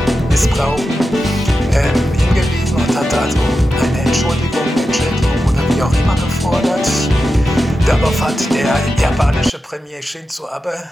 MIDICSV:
0, 0, Header, 1, 7, 480
1, 0, Start_track
1, 0, Key_signature, 1, "minor"
1, 0, Tempo, 468750
1, 1516, Time_signature, 4, 2, 24, 8
1, 9724, End_track
2, 0, Start_track
2, 0, Title_t, "Synth pluck"
2, 0, Program_c, 0, 84
2, 438, Note_on_c, 0, 69, 91
2, 513, Note_off_c, 0, 69, 0
2, 553, Note_on_c, 0, 69, 77
2, 634, Note_off_c, 0, 69, 0
2, 788, Note_on_c, 0, 67, 91
2, 911, Note_off_c, 0, 67, 0
2, 1155, Note_on_c, 0, 69, 90
2, 1231, Note_off_c, 0, 69, 0
2, 1271, Note_on_c, 0, 69, 80
2, 1353, Note_off_c, 0, 69, 0
2, 6679, Note_on_c, 0, 74, 91
2, 6753, Note_off_c, 0, 74, 0
2, 6789, Note_on_c, 0, 74, 78
2, 6872, Note_off_c, 0, 74, 0
2, 8116, Note_on_c, 0, 69, 90
2, 8192, Note_off_c, 0, 69, 0
2, 8232, Note_on_c, 0, 69, 77
2, 8314, Note_off_c, 0, 69, 0
2, 9724, End_track
3, 0, Start_track
3, 0, Title_t, "String section"
3, 0, Program_c, 1, 48
3, 312, Note_on_c, 1, 62, 86
3, 312, Note_on_c, 1, 66, 77
3, 312, Note_on_c, 1, 71, 95
3, 313, Note_on_c, 1, 67, 77
3, 386, Note_off_c, 1, 62, 0
3, 386, Note_off_c, 1, 66, 0
3, 386, Note_off_c, 1, 71, 0
3, 387, Note_off_c, 1, 67, 0
3, 1161, Note_on_c, 1, 62, 96
3, 1161, Note_on_c, 1, 66, 85
3, 1161, Note_on_c, 1, 67, 86
3, 1161, Note_on_c, 1, 74, 102
3, 1227, Note_off_c, 1, 74, 0
3, 1228, Note_off_c, 1, 62, 0
3, 1228, Note_off_c, 1, 66, 0
3, 1228, Note_off_c, 1, 67, 0
3, 1514, Note_on_c, 1, 62, 98
3, 1514, Note_on_c, 1, 66, 90
3, 1514, Note_on_c, 1, 67, 90
3, 1515, Note_on_c, 1, 71, 108
3, 1587, Note_off_c, 1, 62, 0
3, 1587, Note_off_c, 1, 66, 0
3, 1587, Note_off_c, 1, 67, 0
3, 1588, Note_off_c, 1, 71, 0
3, 1879, Note_on_c, 1, 71, 99
3, 1880, Note_on_c, 1, 62, 88
3, 1880, Note_on_c, 1, 66, 80
3, 1880, Note_on_c, 1, 67, 78
3, 1947, Note_off_c, 1, 62, 0
3, 1947, Note_off_c, 1, 66, 0
3, 1947, Note_off_c, 1, 67, 0
3, 1947, Note_off_c, 1, 71, 0
3, 2236, Note_on_c, 1, 66, 79
3, 2236, Note_on_c, 1, 71, 93
3, 2237, Note_on_c, 1, 62, 84
3, 2237, Note_on_c, 1, 67, 78
3, 2308, Note_off_c, 1, 66, 0
3, 2308, Note_off_c, 1, 71, 0
3, 2309, Note_off_c, 1, 62, 0
3, 2309, Note_off_c, 1, 67, 0
3, 3079, Note_on_c, 1, 74, 101
3, 3080, Note_on_c, 1, 62, 92
3, 3080, Note_on_c, 1, 66, 82
3, 3081, Note_on_c, 1, 67, 81
3, 3147, Note_off_c, 1, 62, 0
3, 3147, Note_off_c, 1, 66, 0
3, 3147, Note_off_c, 1, 67, 0
3, 3147, Note_off_c, 1, 74, 0
3, 3434, Note_on_c, 1, 62, 95
3, 3434, Note_on_c, 1, 71, 106
3, 3435, Note_on_c, 1, 66, 88
3, 3435, Note_on_c, 1, 67, 87
3, 3507, Note_off_c, 1, 62, 0
3, 3507, Note_off_c, 1, 71, 0
3, 3508, Note_off_c, 1, 66, 0
3, 3508, Note_off_c, 1, 67, 0
3, 3800, Note_on_c, 1, 66, 81
3, 3800, Note_on_c, 1, 67, 81
3, 3800, Note_on_c, 1, 71, 96
3, 3801, Note_on_c, 1, 62, 87
3, 3867, Note_off_c, 1, 62, 0
3, 3867, Note_off_c, 1, 66, 0
3, 3867, Note_off_c, 1, 67, 0
3, 3867, Note_off_c, 1, 71, 0
3, 4155, Note_on_c, 1, 62, 83
3, 4155, Note_on_c, 1, 67, 77
3, 4155, Note_on_c, 1, 71, 96
3, 4156, Note_on_c, 1, 66, 76
3, 4228, Note_off_c, 1, 62, 0
3, 4228, Note_off_c, 1, 66, 0
3, 4228, Note_off_c, 1, 67, 0
3, 4228, Note_off_c, 1, 71, 0
3, 4635, Note_on_c, 1, 62, 99
3, 4635, Note_on_c, 1, 67, 90
3, 4636, Note_on_c, 1, 66, 91
3, 4636, Note_on_c, 1, 71, 105
3, 4708, Note_off_c, 1, 62, 0
3, 4708, Note_off_c, 1, 66, 0
3, 4708, Note_off_c, 1, 67, 0
3, 4708, Note_off_c, 1, 71, 0
3, 5000, Note_on_c, 1, 66, 87
3, 5000, Note_on_c, 1, 67, 87
3, 5000, Note_on_c, 1, 71, 104
3, 5001, Note_on_c, 1, 62, 94
3, 5067, Note_off_c, 1, 62, 0
3, 5067, Note_off_c, 1, 66, 0
3, 5067, Note_off_c, 1, 67, 0
3, 5067, Note_off_c, 1, 71, 0
3, 5353, Note_on_c, 1, 71, 107
3, 5354, Note_on_c, 1, 62, 98
3, 5354, Note_on_c, 1, 66, 89
3, 5354, Note_on_c, 1, 67, 91
3, 5427, Note_off_c, 1, 62, 0
3, 5427, Note_off_c, 1, 66, 0
3, 5427, Note_off_c, 1, 67, 0
3, 5427, Note_off_c, 1, 71, 0
3, 5718, Note_on_c, 1, 62, 86
3, 5718, Note_on_c, 1, 66, 79
3, 5718, Note_on_c, 1, 67, 79
3, 5718, Note_on_c, 1, 71, 97
3, 5786, Note_off_c, 1, 62, 0
3, 5786, Note_off_c, 1, 66, 0
3, 5786, Note_off_c, 1, 67, 0
3, 5786, Note_off_c, 1, 71, 0
3, 6075, Note_on_c, 1, 67, 76
3, 6075, Note_on_c, 1, 71, 95
3, 6076, Note_on_c, 1, 66, 79
3, 6077, Note_on_c, 1, 62, 85
3, 6148, Note_off_c, 1, 66, 0
3, 6148, Note_off_c, 1, 67, 0
3, 6148, Note_off_c, 1, 71, 0
3, 6149, Note_off_c, 1, 62, 0
3, 6919, Note_on_c, 1, 66, 86
3, 6920, Note_on_c, 1, 62, 90
3, 6920, Note_on_c, 1, 67, 85
3, 6920, Note_on_c, 1, 74, 101
3, 6987, Note_off_c, 1, 62, 0
3, 6987, Note_off_c, 1, 66, 0
3, 6987, Note_off_c, 1, 67, 0
3, 6987, Note_off_c, 1, 74, 0
3, 7271, Note_on_c, 1, 71, 107
3, 7272, Note_on_c, 1, 66, 89
3, 7272, Note_on_c, 1, 67, 89
3, 7273, Note_on_c, 1, 62, 97
3, 7346, Note_off_c, 1, 62, 0
3, 7346, Note_off_c, 1, 66, 0
3, 7346, Note_off_c, 1, 67, 0
3, 7346, Note_off_c, 1, 71, 0
3, 7639, Note_on_c, 1, 66, 79
3, 7640, Note_on_c, 1, 62, 87
3, 7640, Note_on_c, 1, 67, 80
3, 7640, Note_on_c, 1, 71, 98
3, 7706, Note_off_c, 1, 66, 0
3, 7707, Note_off_c, 1, 62, 0
3, 7707, Note_off_c, 1, 67, 0
3, 7707, Note_off_c, 1, 71, 0
3, 7994, Note_on_c, 1, 62, 84
3, 7994, Note_on_c, 1, 66, 78
3, 7994, Note_on_c, 1, 67, 80
3, 7995, Note_on_c, 1, 71, 97
3, 8067, Note_off_c, 1, 62, 0
3, 8067, Note_off_c, 1, 66, 0
3, 8067, Note_off_c, 1, 67, 0
3, 8067, Note_off_c, 1, 71, 0
3, 8839, Note_on_c, 1, 62, 93
3, 8839, Note_on_c, 1, 66, 84
3, 8839, Note_on_c, 1, 67, 85
3, 8840, Note_on_c, 1, 74, 102
3, 8906, Note_off_c, 1, 62, 0
3, 8906, Note_off_c, 1, 66, 0
3, 8907, Note_off_c, 1, 67, 0
3, 8907, Note_off_c, 1, 74, 0
3, 9194, Note_on_c, 1, 66, 87
3, 9195, Note_on_c, 1, 67, 87
3, 9195, Note_on_c, 1, 71, 108
3, 9196, Note_on_c, 1, 62, 96
3, 9267, Note_off_c, 1, 66, 0
3, 9268, Note_off_c, 1, 62, 0
3, 9268, Note_off_c, 1, 67, 0
3, 9268, Note_off_c, 1, 71, 0
3, 9559, Note_on_c, 1, 67, 81
3, 9559, Note_on_c, 1, 71, 94
3, 9561, Note_on_c, 1, 62, 86
3, 9561, Note_on_c, 1, 66, 80
3, 9626, Note_off_c, 1, 67, 0
3, 9627, Note_off_c, 1, 62, 0
3, 9627, Note_off_c, 1, 66, 0
3, 9627, Note_off_c, 1, 71, 0
3, 9724, End_track
4, 0, Start_track
4, 0, Title_t, "Ambient pad"
4, 0, Program_c, 2, 92
4, 0, Note_on_c, 2, 50, 90
4, 0, Note_on_c, 2, 55, 80
4, 0, Note_on_c, 2, 57, 80
4, 0, Note_on_c, 2, 64, 96
4, 1502, Note_off_c, 2, 64, 0
4, 1511, Note_on_c, 2, 66, 96
4, 5339, Note_off_c, 2, 66, 0
4, 5360, Note_on_c, 2, 64, 92
4, 9184, Note_off_c, 2, 64, 0
4, 9198, Note_on_c, 2, 62, 96
4, 9724, Note_off_c, 2, 50, 0
4, 9724, Note_off_c, 2, 55, 0
4, 9724, Note_off_c, 2, 57, 0
4, 9724, Note_off_c, 2, 62, 0
4, 9724, End_track
5, 0, Start_track
5, 0, Title_t, "Distorted electric guitar"
5, 0, Program_c, 3, 30
5, 316, Note_on_c, 3, 57, 81
5, 418, Note_off_c, 3, 57, 0
5, 440, Note_on_c, 3, 62, 80
5, 544, Note_off_c, 3, 62, 0
5, 554, Note_on_c, 3, 50, 100
5, 657, Note_off_c, 3, 50, 0
5, 680, Note_on_c, 3, 64, 99
5, 737, Note_off_c, 3, 64, 0
5, 920, Note_on_c, 3, 55, 80
5, 977, Note_off_c, 3, 55, 0
5, 1273, Note_on_c, 3, 57, 81
5, 1376, Note_off_c, 3, 57, 0
5, 1397, Note_on_c, 3, 59, 100
5, 1455, Note_off_c, 3, 59, 0
5, 1515, Note_on_c, 3, 52, 100
5, 1617, Note_off_c, 3, 52, 0
5, 1880, Note_on_c, 3, 64, 75
5, 1937, Note_off_c, 3, 64, 0
5, 2241, Note_on_c, 3, 57, 78
5, 2341, Note_off_c, 3, 57, 0
5, 2370, Note_on_c, 3, 62, 77
5, 2468, Note_off_c, 3, 62, 0
5, 2482, Note_on_c, 3, 50, 100
5, 2581, Note_off_c, 3, 50, 0
5, 2606, Note_on_c, 3, 64, 101
5, 2659, Note_off_c, 3, 64, 0
5, 2848, Note_on_c, 3, 55, 80
5, 2900, Note_off_c, 3, 55, 0
5, 3197, Note_on_c, 3, 57, 82
5, 3299, Note_off_c, 3, 57, 0
5, 3328, Note_on_c, 3, 59, 100
5, 3380, Note_off_c, 3, 59, 0
5, 3441, Note_on_c, 3, 52, 106
5, 3540, Note_off_c, 3, 52, 0
5, 3805, Note_on_c, 3, 64, 74
5, 3859, Note_off_c, 3, 64, 0
5, 4161, Note_on_c, 3, 57, 79
5, 4260, Note_off_c, 3, 57, 0
5, 4279, Note_on_c, 3, 62, 80
5, 4383, Note_off_c, 3, 62, 0
5, 4393, Note_on_c, 3, 50, 101
5, 4497, Note_off_c, 3, 50, 0
5, 4521, Note_on_c, 3, 64, 99
5, 4577, Note_off_c, 3, 64, 0
5, 4755, Note_on_c, 3, 55, 78
5, 4814, Note_off_c, 3, 55, 0
5, 5112, Note_on_c, 3, 57, 80
5, 5216, Note_off_c, 3, 57, 0
5, 5234, Note_on_c, 3, 59, 101
5, 5294, Note_off_c, 3, 59, 0
5, 5353, Note_on_c, 3, 52, 105
5, 5456, Note_off_c, 3, 52, 0
5, 5715, Note_on_c, 3, 64, 76
5, 5774, Note_off_c, 3, 64, 0
5, 6073, Note_on_c, 3, 57, 78
5, 6177, Note_off_c, 3, 57, 0
5, 6196, Note_on_c, 3, 62, 78
5, 6302, Note_off_c, 3, 62, 0
5, 6311, Note_on_c, 3, 50, 99
5, 6415, Note_off_c, 3, 50, 0
5, 6437, Note_on_c, 3, 64, 100
5, 6495, Note_off_c, 3, 64, 0
5, 6680, Note_on_c, 3, 55, 79
5, 6737, Note_off_c, 3, 55, 0
5, 7036, Note_on_c, 3, 57, 80
5, 7138, Note_off_c, 3, 57, 0
5, 7162, Note_on_c, 3, 59, 102
5, 7217, Note_off_c, 3, 59, 0
5, 7275, Note_on_c, 3, 52, 103
5, 7377, Note_off_c, 3, 52, 0
5, 7640, Note_on_c, 3, 64, 76
5, 7696, Note_off_c, 3, 64, 0
5, 7996, Note_on_c, 3, 57, 77
5, 8098, Note_off_c, 3, 57, 0
5, 8118, Note_on_c, 3, 62, 78
5, 8222, Note_off_c, 3, 62, 0
5, 8234, Note_on_c, 3, 50, 100
5, 8337, Note_off_c, 3, 50, 0
5, 8361, Note_on_c, 3, 64, 103
5, 8417, Note_off_c, 3, 64, 0
5, 8600, Note_on_c, 3, 55, 80
5, 8657, Note_off_c, 3, 55, 0
5, 8957, Note_on_c, 3, 57, 79
5, 9059, Note_off_c, 3, 57, 0
5, 9076, Note_on_c, 3, 59, 101
5, 9135, Note_off_c, 3, 59, 0
5, 9195, Note_on_c, 3, 52, 103
5, 9298, Note_off_c, 3, 52, 0
5, 9560, Note_on_c, 3, 64, 74
5, 9617, Note_off_c, 3, 64, 0
5, 9724, End_track
6, 0, Start_track
6, 0, Title_t, "Picked electric bass"
6, 0, Program_c, 4, 34
6, 0, Note_on_c, 4, 28, 102
6, 736, Note_off_c, 4, 28, 0
6, 1276, Note_on_c, 4, 31, 81
6, 1442, Note_off_c, 4, 31, 0
6, 1516, Note_on_c, 4, 28, 103
6, 2897, Note_off_c, 4, 28, 0
6, 3197, Note_on_c, 4, 38, 91
6, 3737, Note_off_c, 4, 38, 0
6, 3800, Note_on_c, 4, 28, 106
6, 4576, Note_off_c, 4, 28, 0
6, 5114, Note_on_c, 4, 28, 92
6, 5200, Note_off_c, 4, 28, 0
6, 5242, Note_on_c, 4, 31, 82
6, 5319, Note_off_c, 4, 31, 0
6, 5350, Note_on_c, 4, 28, 104
6, 6733, Note_off_c, 4, 28, 0
6, 7036, Note_on_c, 4, 38, 96
6, 7577, Note_off_c, 4, 38, 0
6, 7640, Note_on_c, 4, 28, 109
6, 8416, Note_off_c, 4, 28, 0
6, 8955, Note_on_c, 4, 31, 83
6, 9121, Note_off_c, 4, 31, 0
6, 9194, Note_on_c, 4, 28, 102
6, 9724, Note_off_c, 4, 28, 0
6, 9724, End_track
7, 0, Start_track
7, 0, Title_t, "Drums"
7, 72, Note_on_c, 9, 42, 88
7, 77, Note_on_c, 9, 38, 106
7, 174, Note_off_c, 9, 42, 0
7, 179, Note_off_c, 9, 38, 0
7, 198, Note_on_c, 9, 64, 90
7, 301, Note_off_c, 9, 64, 0
7, 317, Note_on_c, 9, 36, 100
7, 319, Note_on_c, 9, 42, 62
7, 419, Note_off_c, 9, 36, 0
7, 421, Note_off_c, 9, 42, 0
7, 440, Note_on_c, 9, 36, 93
7, 444, Note_on_c, 9, 63, 89
7, 542, Note_off_c, 9, 36, 0
7, 546, Note_off_c, 9, 63, 0
7, 561, Note_on_c, 9, 42, 87
7, 664, Note_off_c, 9, 42, 0
7, 792, Note_on_c, 9, 42, 64
7, 803, Note_on_c, 9, 38, 43
7, 894, Note_off_c, 9, 42, 0
7, 905, Note_off_c, 9, 38, 0
7, 920, Note_on_c, 9, 38, 46
7, 1023, Note_off_c, 9, 38, 0
7, 1025, Note_on_c, 9, 38, 106
7, 1041, Note_on_c, 9, 42, 96
7, 1128, Note_off_c, 9, 38, 0
7, 1143, Note_off_c, 9, 42, 0
7, 1149, Note_on_c, 9, 63, 80
7, 1161, Note_on_c, 9, 38, 57
7, 1251, Note_off_c, 9, 63, 0
7, 1264, Note_off_c, 9, 38, 0
7, 1279, Note_on_c, 9, 42, 72
7, 1381, Note_off_c, 9, 42, 0
7, 1395, Note_on_c, 9, 63, 70
7, 1497, Note_off_c, 9, 63, 0
7, 1516, Note_on_c, 9, 36, 99
7, 1524, Note_on_c, 9, 42, 85
7, 1618, Note_off_c, 9, 36, 0
7, 1627, Note_off_c, 9, 42, 0
7, 1638, Note_on_c, 9, 38, 43
7, 1740, Note_off_c, 9, 38, 0
7, 1760, Note_on_c, 9, 36, 103
7, 1760, Note_on_c, 9, 42, 70
7, 1862, Note_off_c, 9, 36, 0
7, 1862, Note_off_c, 9, 42, 0
7, 1881, Note_on_c, 9, 64, 84
7, 1983, Note_off_c, 9, 64, 0
7, 1996, Note_on_c, 9, 42, 87
7, 1999, Note_on_c, 9, 38, 113
7, 2098, Note_off_c, 9, 42, 0
7, 2101, Note_off_c, 9, 38, 0
7, 2125, Note_on_c, 9, 64, 89
7, 2228, Note_off_c, 9, 64, 0
7, 2236, Note_on_c, 9, 36, 97
7, 2243, Note_on_c, 9, 42, 65
7, 2338, Note_off_c, 9, 36, 0
7, 2346, Note_off_c, 9, 42, 0
7, 2365, Note_on_c, 9, 36, 100
7, 2367, Note_on_c, 9, 63, 106
7, 2467, Note_off_c, 9, 36, 0
7, 2469, Note_off_c, 9, 63, 0
7, 2479, Note_on_c, 9, 42, 81
7, 2581, Note_off_c, 9, 42, 0
7, 2722, Note_on_c, 9, 42, 68
7, 2824, Note_off_c, 9, 42, 0
7, 2841, Note_on_c, 9, 38, 49
7, 2845, Note_on_c, 9, 63, 68
7, 2943, Note_off_c, 9, 38, 0
7, 2947, Note_off_c, 9, 63, 0
7, 2951, Note_on_c, 9, 42, 84
7, 2961, Note_on_c, 9, 38, 109
7, 3054, Note_off_c, 9, 42, 0
7, 3064, Note_off_c, 9, 38, 0
7, 3086, Note_on_c, 9, 38, 56
7, 3189, Note_off_c, 9, 38, 0
7, 3204, Note_on_c, 9, 38, 38
7, 3204, Note_on_c, 9, 42, 72
7, 3306, Note_off_c, 9, 42, 0
7, 3307, Note_off_c, 9, 38, 0
7, 3438, Note_on_c, 9, 46, 83
7, 3443, Note_on_c, 9, 36, 99
7, 3540, Note_off_c, 9, 46, 0
7, 3546, Note_off_c, 9, 36, 0
7, 3570, Note_on_c, 9, 38, 51
7, 3672, Note_off_c, 9, 38, 0
7, 3677, Note_on_c, 9, 36, 103
7, 3689, Note_on_c, 9, 42, 69
7, 3779, Note_off_c, 9, 36, 0
7, 3792, Note_off_c, 9, 42, 0
7, 3805, Note_on_c, 9, 64, 76
7, 3907, Note_off_c, 9, 64, 0
7, 3915, Note_on_c, 9, 38, 112
7, 3919, Note_on_c, 9, 42, 79
7, 4017, Note_off_c, 9, 38, 0
7, 4022, Note_off_c, 9, 42, 0
7, 4042, Note_on_c, 9, 64, 82
7, 4144, Note_off_c, 9, 64, 0
7, 4158, Note_on_c, 9, 38, 109
7, 4158, Note_on_c, 9, 42, 81
7, 4260, Note_off_c, 9, 42, 0
7, 4261, Note_off_c, 9, 38, 0
7, 4275, Note_on_c, 9, 63, 91
7, 4377, Note_off_c, 9, 63, 0
7, 4395, Note_on_c, 9, 42, 82
7, 4498, Note_off_c, 9, 42, 0
7, 4633, Note_on_c, 9, 42, 72
7, 4642, Note_on_c, 9, 38, 36
7, 4735, Note_off_c, 9, 42, 0
7, 4745, Note_off_c, 9, 38, 0
7, 4773, Note_on_c, 9, 38, 44
7, 4875, Note_off_c, 9, 38, 0
7, 4878, Note_on_c, 9, 38, 108
7, 4882, Note_on_c, 9, 42, 88
7, 4980, Note_off_c, 9, 38, 0
7, 4984, Note_off_c, 9, 42, 0
7, 5000, Note_on_c, 9, 38, 58
7, 5006, Note_on_c, 9, 63, 88
7, 5102, Note_off_c, 9, 38, 0
7, 5109, Note_off_c, 9, 63, 0
7, 5121, Note_on_c, 9, 42, 69
7, 5223, Note_off_c, 9, 42, 0
7, 5235, Note_on_c, 9, 63, 72
7, 5337, Note_off_c, 9, 63, 0
7, 5349, Note_on_c, 9, 36, 100
7, 5350, Note_on_c, 9, 42, 78
7, 5452, Note_off_c, 9, 36, 0
7, 5452, Note_off_c, 9, 42, 0
7, 5486, Note_on_c, 9, 38, 47
7, 5589, Note_off_c, 9, 38, 0
7, 5593, Note_on_c, 9, 36, 88
7, 5602, Note_on_c, 9, 42, 63
7, 5695, Note_off_c, 9, 36, 0
7, 5704, Note_off_c, 9, 42, 0
7, 5711, Note_on_c, 9, 64, 69
7, 5813, Note_off_c, 9, 64, 0
7, 5834, Note_on_c, 9, 38, 112
7, 5842, Note_on_c, 9, 42, 92
7, 5936, Note_off_c, 9, 38, 0
7, 5944, Note_off_c, 9, 42, 0
7, 5963, Note_on_c, 9, 64, 78
7, 6066, Note_off_c, 9, 64, 0
7, 6066, Note_on_c, 9, 36, 90
7, 6074, Note_on_c, 9, 42, 67
7, 6168, Note_off_c, 9, 36, 0
7, 6176, Note_off_c, 9, 42, 0
7, 6197, Note_on_c, 9, 36, 94
7, 6205, Note_on_c, 9, 63, 99
7, 6299, Note_off_c, 9, 36, 0
7, 6307, Note_off_c, 9, 63, 0
7, 6315, Note_on_c, 9, 42, 85
7, 6417, Note_off_c, 9, 42, 0
7, 6553, Note_on_c, 9, 42, 68
7, 6655, Note_off_c, 9, 42, 0
7, 6679, Note_on_c, 9, 63, 60
7, 6681, Note_on_c, 9, 38, 51
7, 6782, Note_off_c, 9, 63, 0
7, 6783, Note_off_c, 9, 38, 0
7, 6798, Note_on_c, 9, 42, 82
7, 6799, Note_on_c, 9, 38, 116
7, 6900, Note_off_c, 9, 42, 0
7, 6901, Note_off_c, 9, 38, 0
7, 6922, Note_on_c, 9, 38, 53
7, 7024, Note_off_c, 9, 38, 0
7, 7038, Note_on_c, 9, 38, 41
7, 7041, Note_on_c, 9, 42, 69
7, 7140, Note_off_c, 9, 38, 0
7, 7144, Note_off_c, 9, 42, 0
7, 7278, Note_on_c, 9, 36, 105
7, 7279, Note_on_c, 9, 46, 87
7, 7381, Note_off_c, 9, 36, 0
7, 7382, Note_off_c, 9, 46, 0
7, 7407, Note_on_c, 9, 38, 56
7, 7510, Note_off_c, 9, 38, 0
7, 7518, Note_on_c, 9, 42, 68
7, 7525, Note_on_c, 9, 36, 98
7, 7620, Note_off_c, 9, 42, 0
7, 7627, Note_off_c, 9, 36, 0
7, 7651, Note_on_c, 9, 64, 69
7, 7753, Note_on_c, 9, 38, 117
7, 7754, Note_off_c, 9, 64, 0
7, 7763, Note_on_c, 9, 42, 92
7, 7856, Note_off_c, 9, 38, 0
7, 7866, Note_off_c, 9, 42, 0
7, 7884, Note_on_c, 9, 64, 80
7, 7987, Note_off_c, 9, 64, 0
7, 7996, Note_on_c, 9, 36, 95
7, 8004, Note_on_c, 9, 42, 64
7, 8098, Note_off_c, 9, 36, 0
7, 8107, Note_off_c, 9, 42, 0
7, 8113, Note_on_c, 9, 36, 99
7, 8122, Note_on_c, 9, 63, 95
7, 8215, Note_off_c, 9, 36, 0
7, 8224, Note_off_c, 9, 63, 0
7, 8246, Note_on_c, 9, 42, 93
7, 8349, Note_off_c, 9, 42, 0
7, 8481, Note_on_c, 9, 42, 62
7, 8486, Note_on_c, 9, 38, 42
7, 8584, Note_off_c, 9, 42, 0
7, 8589, Note_off_c, 9, 38, 0
7, 8603, Note_on_c, 9, 38, 46
7, 8705, Note_off_c, 9, 38, 0
7, 8708, Note_on_c, 9, 42, 95
7, 8712, Note_on_c, 9, 38, 112
7, 8811, Note_off_c, 9, 42, 0
7, 8814, Note_off_c, 9, 38, 0
7, 8837, Note_on_c, 9, 63, 74
7, 8850, Note_on_c, 9, 38, 52
7, 8939, Note_off_c, 9, 63, 0
7, 8953, Note_off_c, 9, 38, 0
7, 8959, Note_on_c, 9, 42, 71
7, 9061, Note_off_c, 9, 42, 0
7, 9084, Note_on_c, 9, 63, 66
7, 9187, Note_off_c, 9, 63, 0
7, 9195, Note_on_c, 9, 36, 103
7, 9208, Note_on_c, 9, 42, 78
7, 9298, Note_off_c, 9, 36, 0
7, 9310, Note_off_c, 9, 42, 0
7, 9326, Note_on_c, 9, 38, 43
7, 9427, Note_on_c, 9, 42, 75
7, 9428, Note_off_c, 9, 38, 0
7, 9446, Note_on_c, 9, 36, 101
7, 9529, Note_off_c, 9, 42, 0
7, 9549, Note_off_c, 9, 36, 0
7, 9558, Note_on_c, 9, 64, 72
7, 9661, Note_off_c, 9, 64, 0
7, 9673, Note_on_c, 9, 42, 83
7, 9685, Note_on_c, 9, 38, 125
7, 9724, Note_off_c, 9, 38, 0
7, 9724, Note_off_c, 9, 42, 0
7, 9724, End_track
0, 0, End_of_file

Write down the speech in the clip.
missbrauchen, ähm, hingewiesen und hat also eine Entschuldigung, Entschädigung oder wie auch immer gefordert. Darauf hat der japanische Premier Shinzo Abe